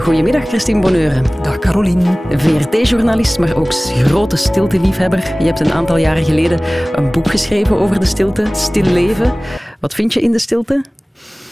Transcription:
<<
  \new Staff \with { instrumentName = "Soft synth lead" } { \time 4/4 \key e \major \tempo 4 = 75 b'4 gis'2~ gis'8 r8 | b'4 cis''4 e''4 cis''8 b'8~ | b'4. r2 r8 | }
  \new Staff \with { instrumentName = "Clean electric guitar" } { \time 4/4 \key e \major <e b dis' gis'>8 <e b dis' gis'>4 <e b dis' gis'>4 <e b dis' gis'>8 <e b dis' gis'>8 <e b dis' gis'>8 | <fis cis' e' a'>8 <fis cis' e' a'>4 <fis cis' e' a'>4 <fis cis' e' a'>8 <fis cis' e' a'>8 <e b dis' gis'>8 | <e b dis' gis'>8 <e b dis' gis'>4 <e b dis' gis'>4 <e b dis' gis'>8 <e b dis' gis'>8 <e b dis' gis'>8 | }
  \new Staff \with { instrumentName = "Analog synth bass" } { \clef bass \time 4/4 \key e \major e,,8. gis,,8. cis,8 b,,16 b,,16 r16 a,,16 gis,,16 r16 fis,,16 e,,16 | fis,,8. b,,8. a,,8 a,,8 gis,,8 fis,,8 e,,8~ | e,,8. e,,8. a,,8 gis,,8 gis,,8 fis,,8 e,,8 | }
  \new DrumStaff \with { instrumentName = "Drums" } \drummode { \time 4/4 hh8 hh8 <hh sn>8 <hh bd>8 <hh bd>8 hh8 <hh sn>8 <hh bd>8 | <hh bd>16 sn16 hh8 <hh sn>8 <hh bd>8 <hh bd>8 hh8 <hh sn>8 <hh bd>8 | hh16 sn16 hh8 <hh sn>8 <hh bd>8 <hh bd>8 hh8 <hh sn>8 <hh bd>8 | }
>>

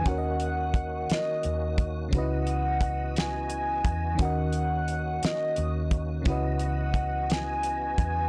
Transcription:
<<
  \new Staff \with { instrumentName = "Soft synth lead" } { \time 6/8 \key cis \dorian \tempo 4. = 58 fis''4. dis''4 r8 | fis''4. gis''4. | fis''4. dis''4 r8 | fis''4. gis''4. | }
  \new Staff \with { instrumentName = "FM electric piano" } { \time 6/8 \key cis \dorian <dis cis' fis' ais' cis'' dis''>2. | <cis cis' dis' e' fis' b' dis''>2. | <dis cis' fis' ais' dis''>2. | <cis cis' e' fis' b' dis''>2. | }
  \new Staff \with { instrumentName = "Tonewheel organ" } { \time 6/8 \key cis \dorian fis'2.~ | fis'2.~ | fis'2.~ | fis'2. | }
  \new Staff \with { instrumentName = "Tonewheel organ" } { \time 6/8 \key cis \dorian <dis ais cis'>2. | <e b dis''>2. | <dis ais cis'>2. | <e b dis''>2. | }
  \new Staff \with { instrumentName = "Fingered electric bass" } { \clef bass \time 6/8 \key cis \dorian dis,4. r8 dis,4 | cis,2~ cis,8 e,8 | dis,4. r8 dis,4 | cis,2~ cis,8 e,8 | }
  \new DrumStaff \with { instrumentName = "Drums" } \drummode { \time 6/8 <hh bd>8 hh8 <hh bd>8 <hh sn>8 hh8 <hh bd>8 | <hh bd>8 hh8 <hh bd>8 <hh sn>8 hh8 <hh bd>8 | <hh bd>8 hh8 hh8 <hh sn>8 hh8 <hh bd>8 | <hh bd>8 hh8 <hh bd>8 <hh sn>8 hh8 <hh bd>8 | }
>>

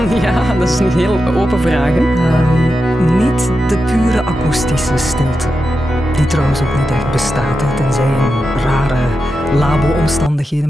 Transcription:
<<
  \new Staff \with { instrumentName = "Pipe organ" } { \time 4/4 \key b \major \tempo 4 = 117 \tuplet 3/2 { dis''8 fis'8 b''8 fis'8 dis''8 b''8 dis''8 fis'8 b''8 fis'8 dis''8 b''8 } | b''16 dis''16 fis'16 b''16 dis''16 fis'16 fis16 b''16 dis''16 fis'16 fis16 b''16 dis''16 fis'16 fis16 b''16 | b''16 dis''16 fis'16 b''16 dis''16 fis'16 dis16 b''16 dis''16 fis'16 dis16 b''16 dis''16 fis'16 dis16 b''16 | cis'''16 e''16 gis'16 cis'''16 e''16 gis'16 gis,16 cis'''16 e''16 gis'16 gis,16 cis'''16 e''16 gis'16 gis,16 cis'''16 |
cis'''16 e''16 gis'16 cis'''16 e''16 gis'16 e16 cis'''16 e''16 gis'16 e16 cis'''16 e''16 gis'16 e16 cis'''16 | }
  \new Staff \with { instrumentName = "Pipe organ" } { \clef bass \time 4/4 \key b \major << { b,4 \tuplet 3/2 { b8 fis8 r8 } fis16 r8. \tuplet 3/2 { b8 fis8 r8 } | b,16 b16 r16 b16 r16 b16 r16 b16 fis16 b16 r16 b16 r16 b16 r16 b16 | dis,16 b16 r16 b16 r16 b16 r16 b16 dis,16 dis16 r16 b16 r16 b16 r16 b16 | cis,16 gis16 r16 gis16 r16 gis16 r16 gis16 gis,16 gis16 r16 gis16 r16 gis16 r16 gis16 |
e,16 gis16 r16 gis16 r16 gis16 r16 gis16 e,16 e16 r16 gis16 r16 gis16 r16 gis16 | } \\ { b,,1 | b,,1 | dis,,2 dis,,2 | cis,,1 |
e,,2 e,,2 | } >> }
>>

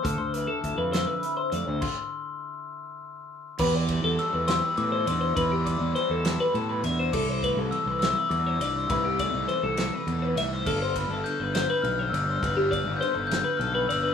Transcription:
<<
  \new Staff \with { instrumentName = "Glockenspiel" } { \time 6/8 \key c \major \tempo 4. = 68 f'''4. e'''4 r8 | c'''2 r4 | d'''4 e'''8 e'''8 d'''8 c'''8 | b''2 r4 |
d'''4 e'''8 e'''8 d'''8 d'''8 | e'''2 r4 | f'''4 g'''8 g'''8 f'''8 e'''8 | f'''4 g'''8 g'''8 f'''8 e'''8 | }
  \new Staff \with { instrumentName = "Clean electric guitar" } { \time 6/8 \key c \major a'16 c''16 b'16 a'8 b'16 c''16 b'8 c''16 d''16 c''16 | r2. | b'16 d''16 b'16 a'8 b'16 c''16 b'8 c''16 d''16 c''16 | b'16 g'16 d''8 c''16 a'8 b'16 a'16 b'16 e''16 c''16 |
a'16 c''16 b'16 a'8 b'16 c''16 b'8 c''16 d''16 c''16 | b'16 g'16 d''8 c''16 a'8 b'16 a'16 b'16 e''16 c''16 | a'16 c''16 b'16 a'8 b'16 c''16 b'8 c''16 d''16 c''16 | b'16 g'16 d''8 c''16 a'8 b'16 a'16 b'16 d''16 b'16 | }
  \new Staff \with { instrumentName = "Clean electric guitar" } { \time 6/8 \key c \major << { e'8 e'8 e'8 c'8 e'4~ | e'2. | g'8 g4 g'4 d'8 | e'16 g'16 g4 g'4 d'8 |
e'8 a4 e'4 d'8 | e'8 a2~ a8 | f'8 b4 f'4 d'8 | f'8 b4 f'4 b16 d'16 | } \\ { d2~ d8 a8 | r2. | e,4 e4 b,4 | e,4 e4 b,4 |
c4 e4 g,4 | c4 e8 c8 b,8 a,8 | g,4 d4 g,4 | g,4 d4 g,4 | } >> }
  \new Staff \with { instrumentName = "Fingered electric bass" } { \clef bass \time 6/8 \key c \major d,16 d,8 r16 d,16 f,8 r8. f,16 d,16 | r2. | e,8. e,16 r16 e,8 r16 a,8 e,8 | e,8. e,16 r16 e,8 r16 a,8 e,8 |
c,8. c,16 r16 c,8 r16 e,8 c,8 | c,8. c,16 r16 c,8 r16 e,8 c,8 | g,,8. g,,16 r16 g,,8 r16 b,,8 g,,8 | g,,8. g,,16 r16 g,,8 r16 b,,8 g,,8 | }
  \new DrumStaff \with { instrumentName = "Drums" } \drummode { \time 6/8 <hh bd>8 hh8 <hh bd>8 <hh sn>8 hh8 hh8 | <cymc bd>4. r4. | <cymc bd>8 <bd cymr>8 cymr8 <cymr sn>8 cymr8 cymr8 | <bd cymr>8 <bd cymr>8 cymr8 <cymr sn>8 cymr8 cymr8 |
<cymc bd>8 <bd cymr>8 cymr8 <cymr sn>8 cymr8 cymr8 | <bd cymr>8 <bd cymr>8 cymr8 <cymr sn>8 cymr8 cymr8 | <cymc bd>8 <bd cymr>8 cymr8 <cymr sn>8 cymr8 cymr8 | <bd cymr>8 <bd cymr>8 cymr8 <cymr sn>8 cymr8 cymr8 | }
>>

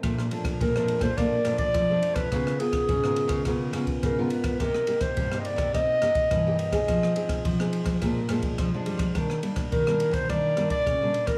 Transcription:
<<
  \new Staff \with { instrumentName = "Clarinet" } { \time 4/4 \key bes \major \tempo 4 = 105 r4 bes'8. c''16 d''8. d''4 ces''16~ | ces''8 aes'2 r8 bes'8 ces''8 | bes'8. c''8~ c''32 ees''32 d''8 ees''4. ees''8~ | ees''4. r2 r8 |
r4 bes'8. c''16 d''8. d''4 bes'16 | }
  \new Staff \with { instrumentName = "Nylon-string guitar" } { \time 4/4 \key bes \major << { <f a d'>16 r16 <f a d'>8 r16 <f a d'>8 <f a d'>16 <f a d'>16 r16 <f a d'>8. <f a d'>8. | <ces' f' bes'>8 <ces' f' bes'>8 r16 <ces' f' bes'>8. <ces' f' bes'>8 <ces' f' bes'>8. <ces' f' bes'>8. | <bes ees' g'>8 <bes ees' g'>8 r16 <bes ees' g'>8. <bes ees' g'>16 r16 <bes ees' g'>8. <bes ees' g'>8 <c' ees' aes'>16~ | <c' ees' aes'>8 <c' ees' aes'>8 r16 <c' ees' aes'>8. <f aes d'>16 r16 <f aes d'>8. <f aes d'>8. |
<g bes d'>8 <g bes d'>8. <g bes d'>8. <g bes d'>8 <g bes d'>8 r16 <g bes d'>8. | } \\ { bes,4 f,4 bes,4 f,4 | des4 aes,4 des4 aes,4 | c4 g,4 c4 g,4 | f4 c4 bes,4 f,4 |
ees4 bes,4 ees4 bes,4 | } >> }
  \new Staff \with { instrumentName = "Nylon-string guitar" } { \clef bass \time 4/4 \key bes \major bes,8 r8 bes,8. bes,16 bes8 bes,16 r16 f8 r8 | des8 r8 des8. des16 des8 des16 r16 des8 r8 | c8 r8 c8. c16 c'8 c16 r16 e8 r8 | f8 r8 f8. f16 bes,8 bes,16 r16 f16 aes16 g16 f16 |
ees8 r8 ees8. ees16 ees8 ees16 r16 des8 r8 | }
  \new DrumStaff \with { instrumentName = "Drums" } \drummode { \time 4/4 <bd cymr ss>16 ss16 cymr16 <bd cymr ss>16 <bd cymr>16 ss16 cymr16 <bd cymr ss>16 <bd cymr ss>8 <cymr ss>16 <bd cymr>16 <bd cymr ss>8 cymr16 <bd cymr ss>16 | <bd cymr ss>16 ss16 cymr16 <bd cymr ss>16 <bd cymr>16 ss16 cymr16 <bd cymr ss>16 <bd cymr ss>8 <cymr ss>16 <bd cymr>16 <bd cymr ss>8 cymr16 <bd cymr ss>16 | <bd cymr ss>16 ss16 cymr16 <bd cymr ss>16 <bd cymr>16 ss16 cymr16 <bd cymr ss>16 <bd cymr ss>8 <cymr ss>16 <bd cymr>16 <bd cymr ss>8 cymr16 <bd cymr ss>16 | <bd cymr ss>16 ss16 cymr16 <bd cymr ss>16 <bd cymr>16 ss16 cymr16 <bd cymr ss>16 <bd cymr ss>8 <cymr ss>16 <bd cymr>16 <bd cymr ss>8 cymr16 <bd cymr ss>16 |
<bd cymr ss>16 ss16 cymr16 <bd cymr ss>16 <bd cymr>16 ss16 cymr16 <bd cymr ss>16 <bd cymr ss>8 <cymr ss>16 <bd cymr>16 <bd cymr ss>8 cymr16 <bd cymr ss>16 | }
>>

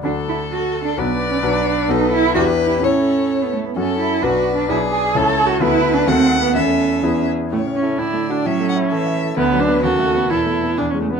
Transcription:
<<
  \new Staff \with { instrumentName = "Violin" } { \time 2/4 \key d \major \tempo 4 = 128 a'2 | d''2 | b'4 b'4 | cis''4. r8 |
\key a \major a'4 b'4 | gis'4 a'4 | b'4 fis''4 | e''4. r8 |
cis''4 d''4 | e''8 fis''8 e''4 | b'4 a'4 | a'4 gis'8 r8 | }
  \new Staff \with { instrumentName = "Viola" } { \time 2/4 \key d \major a'2 | b'2 | a'4 g'4 | a'4. r8 |
\key a \major a'4 d''4~ | d''4 cis''4 | b'4 fis''4 | a'4 gis'8 r8 |
a8 cis'8 \tuplet 3/2 { e'4 d'8 } | cis'4. r8 | b8 d'8 fis'4 | e'4 d'16 cis'16 a16 b16 | }
  \new Staff \with { instrumentName = "Grand piano" } { \time 2/4 \key d \major <d, d' fis' a'>2 | <b,, d' fis' b'>4 <b,, d' fis' b'>4 | <b,, b fis' a'>4 <e, d' e' g'>4 | <a, cis' e' a'>2 |
\key a \major <fis, cis' fis' a'>4 <b,, d' fis' b'>4 | <b,, d' gis' b'>4 <cis, cis' e' a'>4 | <d, b fis' a'>4 <dis, a fis' a'>4 | <e, a e' a'>4 <e, b e' gis'>4 |
\tuplet 3/2 { a,8 cis'8 <e' a'>8 a,8 a8 <fis' a'>8 } | \tuplet 3/2 { a,8 a8 e'8 a'8 e''8 a'8 } | \tuplet 3/2 { d,8 fis8 <b b'>8 dis,8 a8 <b b'>8 } | \tuplet 3/2 { e,8 a8 <b b'>8 e,8 gis8 <b b'>8 } | }
  \new Staff \with { instrumentName = "Cello" } { \time 2/4 \key d \major d'8 e'8 \tuplet 3/2 { fis'4 d'8 } | \tuplet 3/2 { b4 cis'8 } d'4 | dis'8 e'8 \tuplet 3/2 { fis'4 e'8 } | cis'4~ cis'16 b16 a16 b16 |
\key a \major cis'8 e'8 \tuplet 3/2 { fis'4 d'8 } | e'8 gis'8 \tuplet 3/2 { a'4 fis'8 } | \tuplet 3/2 { e'4 d'8 bis4 b8 } | cis'4. r8 |
cis4 d4 | fis4 e4 | d4 cis4 | b,4 b,8 cis8 | }
>>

